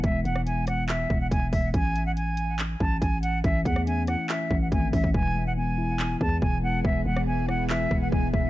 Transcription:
<<
  \new Staff \with { instrumentName = "Flute" } { \time 4/4 \key e \major \tempo 4 = 141 e''8 fis''8 gis''8 fis''8 e''8. fis''16 gis''8 e''8 | gis''8. fis''16 gis''4. a''8 gis''8 fis''8 | e''8 fis''8 gis''8 fis''8 e''8. fis''16 gis''8 e''8 | gis''8. fis''16 gis''4. a''8 gis''8 fis''8 |
e''8 fis''8 gis''8 fis''8 e''8. fis''16 gis''8 e''8 | }
  \new Staff \with { instrumentName = "Ambient pad" } { \time 4/4 \key e \major r1 | r1 | r1 | <e b gis'>1~ |
<e b gis'>1 | }
  \new Staff \with { instrumentName = "Tine electric piano" } { \time 4/4 \key e \major r1 | r1 | e8 a8 cis'8 e'4 e8 a8 cis'8 | e8 gis8 b8 e'4 e8 gis8 b8 |
e8 gis8 b8 e'4 e8 gis8 b8 | }
  \new Staff \with { instrumentName = "808-style bass" } { \clef bass \time 4/4 \key e \major e,,8 e,,2 e,,8 e,,8 e,,8 | a,,2~ a,,8 a,,8 a,,4 | a,,8 e,4~ e,16 r8. a,,8 gis,,8 a,,8 | e,,2~ e,,8 e,8 e,,4 |
e,,8 e,,2 e,,8 e,,8 e,,8 | }
  \new DrumStaff \with { instrumentName = "Drums" } \drummode { \time 4/4 <hh bd>8 hh16 ss16 hh8 <hh ss>8 <hc hh>8 bd8 <hh bd>8 <hho bd>8 | <hh bd>8 hh8 hh8 hh8 <hc hh>8 bd8 <hh bd>8 hh8 | <hh bd>8 <hh bd>16 ss16 hh8 <hh ss>8 <hc hh>8 bd8 <hh bd>8 <hho bd>16 bd16 | bd4 r4 hc8 bd8 bd4 |
bd8. ss16 r8 ss8 hc8 bd8 bd8 bd8 | }
>>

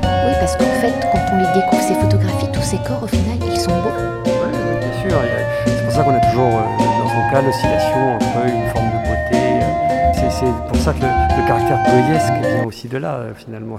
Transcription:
<<
  \new Staff \with { instrumentName = "Flute" } { \time 9/8 \key bes \mixolydian \tempo 4. = 71 des''4 ees''8. f''16 ges''4. r4 | r4. bes'8 c''16 d''16 bes'8 c''8 d''8 ees''8~ | ees''8 d''4 f''8. g''8 bes''8. aes''8 bes''8 | aes''16 g''16 aes''8 g''16 f''8 ees''16 g''16 f''16 ees''8 f''4.~ |
f''4 r8 g''8 aes''8 g''4 f''8 d''16 ees''16 | }
  \new Staff \with { instrumentName = "Twelve-string acoustic guitar" } { \time 9/8 \key bes \mixolydian ges'4 c'8 des'4 des'8 ees'4 des'8 | d'4 r8 f'8 f'4 d'8 f'8 c'8 | d'4 r8 f'8 f'4 d'8 f'8 c'8 | ees'4 r8 f'8 f'4 ees'8 f'8 c'8 |
ees'4 r8 f'8 f'4 ees'8 f'8 c'8 | }
  \new Staff \with { instrumentName = "Upright bass" } { \clef bass \time 9/8 \key bes \mixolydian ges,16 r16 ees,8 r16 ges,8 r16 ges8 r4 aes,8 ges,16 r16 | bes,,8 r8 f,8. f,8 r16 bes,,4 bes,8 r16 bes,,16 | bes,,4 bes,,8 r16 bes,,8. f,16 r16 bes,,8. bes,8 r16 | ees,8 r8 bes,,8. bes,,8 r16 ees,4 ees8 r16 ees,16 |
ees,4 ees,8 r16 ees,8. bes,,16 r16 ees,8. ees8 r16 | }
  \new DrumStaff \with { instrumentName = "Drums" } \drummode { \time 9/8 <hh bd>8 <hh sn>8 <hh sn>8 <hh sn>8 <hh bd sn>8 hh8 <hh sn>8 hh8 <hh sn>8 | <hh bd>8 hh8 <hh sn>8 hh8 <hh bd>8 hh8 <hh sn>8 hh8 hh8 | <hh bd>8 hh8 <hh sn>8 <hh bd>8 <hh bd>8 hh8 <hh sn>8 <hh sn>8 hh8 | <hh bd>8 hh8 <hh sn>8 hh8 <hh bd>8 <hh sn>8 <hh sn>8 <hh sn>8 <hh sn>8 |
<hh bd>8 hh8 <hh sn>8 <hh bd>8 <hh bd>8 hh8 <hh sn>8 hh8 hh8 | }
>>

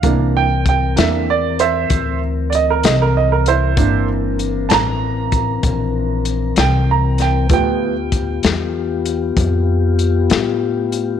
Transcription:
<<
  \new Staff \with { instrumentName = "Upright piano" } { \time 12/8 \key c \mixolydian \tempo 4. = 64 r8 g''8 g''8 e''8 d''8 <c'' e''>4 r8 <d'' ees''>16 bes'16 ees''16 bes'16 ees''16 bes'16 <e' c''>8~ | <e' c''>8 r4 <a'' bes''>2. g''8 bes''8 g''8 | g''2. r2. | }
  \new Staff \with { instrumentName = "Upright piano" } { \time 12/8 \key c \mixolydian <e bes d'>8 r4 <e bes d'>8 r1 | <e bes d'>1. | <f a b>8 r1 r4. | }
  \new Staff \with { instrumentName = "Tonewheel organ" } { \time 12/8 \key c \mixolydian <e c' bes'>1. | <e c' bes'>1. | <b f' g'>1. | }
  \new Staff \with { instrumentName = "Upright bass" } { \clef bass \time 12/8 \key c \mixolydian c,4. e,4. d,4. c,4. | g,,4. a,,4. bes,,4. c,4. | d,4. e,4. f,4. a,4. | }
  \new DrumStaff \with { instrumentName = "Drums" } \drummode { \time 12/8 <hh bd>4 <hh bd>8 <hh sn>4 hh8 <hh bd>4 hh8 <hh sn>4 hh8 | <hh bd>4 hh8 <hh sn>4 <hh bd>8 <hh bd>4 hh8 <hh sn>4 <hh sn>8 | <hh bd>4 <hh bd>8 <hh sn>4 hh8 <hh bd>4 hh8 <hh sn>4 hh8 | }
>>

